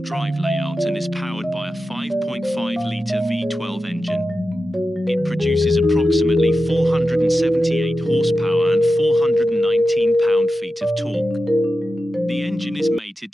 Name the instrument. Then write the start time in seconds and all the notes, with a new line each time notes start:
marimba
Already playing: C4
0.11 D3 F5
0.34 F3
0.44 E5
0.54 C4
0.77 F4 D5
1.00 F3
1.22 C4
1.44 C3 D#5
1.66 G3
1.89 A#3
2.10 G4 D5
2.32 G3
2.43 C5
2.54 A#3
2.76 A#2 F5
2.99 G#3
3.10 D#5
3.20 A#3
3.42 G#4 C#5
3.64 G#3
3.86 F3
4.08 G#2 D#5
4.30 F#3
4.52 B3
4.74 F#4 C#5
4.96 F#3
5.07 B4
5.18 D#3
5.40 E2 G#4
5.46 G#4
5.54 G#4
5.62 E3 G#4
5.70 G#4
5.77 G#4
5.83 D#4 G#4
5.91 G#4
5.99 G#4
6.05 E4 G#4
6.14 G#4
6.22 G#4
6.26 E3 G#4
6.37 A#4
6.48 B2
6.70 E3 B4
6.76 B4
6.85 B4
6.91 B2 B4
6.98 B4
7.06 B4
7.13 D#4 B4
7.20 B4
7.27 B4
7.34 E4 B4
7.41 B4
7.47 B4
7.54 B4
7.60 E3 B4
7.71 G#4
7.83 B2
8.01 A#2 G3 D4
8.06 A#4
8.13 A#4
8.21 A#4
8.29 A#4
8.36 A#4
8.45 A#4
8.53 A#4
8.60 A#4
8.66 A#4
8.74 A#4
8.81 A#4
8.89 A#4
8.97 A#4
9.04 A#4
9.11 A#4
9.18 A#4
9.26 A#4
9.34 A#4
9.40 A#4
9.48 A#4
9.56 A#4
9.63 A#4
9.72 A#4
9.78 A#4
9.86 A#4
9.93 A#4
10.00 A#4
10.07 A#4
10.15 A#4
10.23 A#4
10.30 A#4
10.37 A#4
10.81 A#2 D5
10.98 D4
11.14 G3 C5
11.31 D4
11.47 E4 A#4
11.64 D4
11.81 G3
11.98 D4
12.14 F3 C5
12.30 D4
12.47 G3
12.63 D4
12.80 E4 A#4